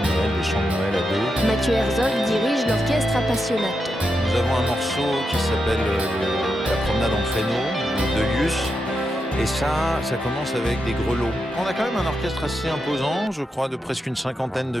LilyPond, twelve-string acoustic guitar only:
\new Staff \with { instrumentName = "Twelve-string acoustic guitar" } { \time 3/4 \key c \major \tempo 4 = 136 <ees f g ees' bes'>4 <f g ees' bes'>8 <g ees' bes'>8 <f g ees' bes'>4 | <c g c' e' g'>4 <g c' e' g'>4 <g c' e' g'>4 | <a, e c' e' a'>4 <e c' e' a'>4 <e c' e' a'>4 | <f c' f' a'>4 <f c' f' a'>8 <c' f' a'>8 <f c' f' a'>8 <c' f' a'>8 |
<ees f g ees' bes'>4 <f g ees' bes'>4 <f g ees' bes'>8 <g ees' bes'>8 | <c e g c' e'>4 <e g c' e'>8 <g c' e'>8 <e g c' e'>8 <g c' e'>8 | <c e g c' e'>4 <e g c' e'>8 <g c' e'>8 <e g c' e'>4 | <c e g c' e'>4 <e g c' e'>8 <g c' e'>8 <e g c' e'>8 <g c' e'>8 |
<c e g c' e'>4 <e g c' e'>8 <g c' e'>8 <e g c' e'>8 <g c' e'>8 | <c e g b e'>4 <e g b e'>4 <e g b e'>8 <g b e'>8 | }